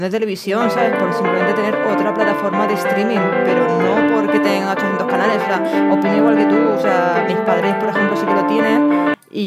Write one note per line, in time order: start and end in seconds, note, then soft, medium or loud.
0.45 0.74 G3 medium
0.61 0.74 E3 medium
0.61 0.74 E4 medium
0.61 0.74 E5 medium
0.77 0.90 G3 medium
0.77 1.06 B3 medium
0.77 0.90 G4 medium
0.77 0.90 C5 medium
0.92 1.19 D3 medium
0.92 1.19 D4 medium
0.92 1.19 D5 medium
1.09 1.53 A#3 medium
1.24 1.37 F3 medium
1.24 1.38 F4 medium
1.24 1.38 G#4 medium
1.40 1.66 D3 medium
1.40 1.66 D4 medium
1.40 1.67 D5 medium
1.58 1.91 C4 medium
1.72 1.85 D3 medium
1.72 1.85 D4 medium
1.72 1.86 D5 medium
1.89 2.15 F3 medium
1.89 2.05 D4 medium
1.89 2.15 F4 medium
1.89 2.15 A4 medium
2.05 2.34 E4 medium
2.20 2.46 D3 medium
2.20 2.47 D4 medium
2.20 2.47 D5 medium
2.53 2.65 F3 medium
2.53 2.66 F4 medium
2.53 2.66 G4 medium
2.69 2.81 F3 medium
2.69 2.81 F4 medium
2.69 2.82 G4 medium
2.84 3.10 G3 medium
2.84 3.11 G4 medium
2.84 3.11 C5 medium
3.00 3.30 G3 medium
3.16 3.29 E3 medium
3.16 3.29 E4 medium
3.16 3.29 E5 medium
3.32 3.45 G3 medium
3.32 3.65 B3 medium
3.32 3.45 G4 medium
3.32 3.45 C5 medium
3.48 3.74 D3 medium
3.48 3.74 D4 medium
3.48 3.74 D5 medium
3.64 3.96 A#3 loud
3.79 3.93 F3 medium
3.79 3.93 F4 medium
3.79 3.93 G#4 medium
3.96 4.22 D3 medium
3.96 4.26 D4 loud
3.96 4.22 D4 medium
3.96 4.23 D5 medium
4.27 4.41 D3 medium
4.27 4.47 D4 loud
4.27 4.41 D4 medium
4.27 4.41 D5 medium
4.44 4.70 F3 medium
4.44 4.70 F4 medium
4.44 4.70 A4 medium
4.50 4.54 C4 medium
4.60 4.90 C4 medium
4.76 5.02 D3 medium
4.76 5.02 D4 medium
4.76 5.03 D5 medium
4.92 5.22 B3 medium
5.08 5.21 F3 medium
5.08 5.21 F4 medium
5.08 5.21 G4 medium
5.24 5.37 F3 medium
5.24 5.39 A3 medium
5.24 5.37 F4 medium
5.24 5.37 G4 medium
5.40 5.54 G3 medium
5.40 5.53 G3 medium
5.40 5.53 G4 medium
5.40 5.53 A4 medium
5.56 5.71 E4 loud
5.72 5.98 G3 medium
5.72 6.01 D4 loud
5.72 5.98 G4 medium
5.72 5.99 A4 medium
6.03 6.30 E3 medium
6.03 6.68 D4 loud
6.03 6.30 E4 medium
6.03 6.30 E5 medium
6.36 6.49 G3 medium
6.36 6.49 G4 medium
6.36 6.49 A4 medium
6.52 6.78 E3 medium
6.52 6.78 E4 medium
6.52 6.78 E5 medium
6.66 7.16 C4 medium
6.84 7.10 E3 medium
6.84 7.10 E4 medium
6.84 7.10 E5 medium
7.15 7.41 G3 medium
7.15 7.30 A3 medium
7.15 7.41 G4 medium
7.15 7.41 A4 medium
7.31 7.60 A3 medium
7.47 7.60 E3 medium
7.47 7.60 E4 medium
7.47 7.60 E5 medium
7.63 7.89 G3 medium
7.63 7.89 G4 medium
7.63 7.89 A4 medium
7.78 7.93 A3 medium
7.94 8.21 D3 medium
7.94 8.09 G3 medium
7.94 8.21 D4 medium
7.94 8.21 D5 medium
8.10 8.25 E4 loud
8.27 8.53 F3 medium
8.27 8.56 D4 medium
8.27 8.53 F4 medium
8.27 8.53 A4 medium
8.58 8.84 D3 medium
8.58 9.14 D4 loud
8.58 8.85 D4 medium
8.58 8.85 D5 medium
8.90 9.03 F3 medium
8.90 9.04 F4 medium
8.90 9.04 A4 medium
9.06 9.14 D3 medium
9.06 9.14 D4 medium
9.06 9.14 D5 medium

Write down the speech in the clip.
de televisión, ¿sabes? Por simplemente tener otra plataforma de streaming, pero no yeah. porque tenga 800 canales. O sea, opino igual que tú. O sea, mis padres, por ejemplo, sí que lo tienen. Y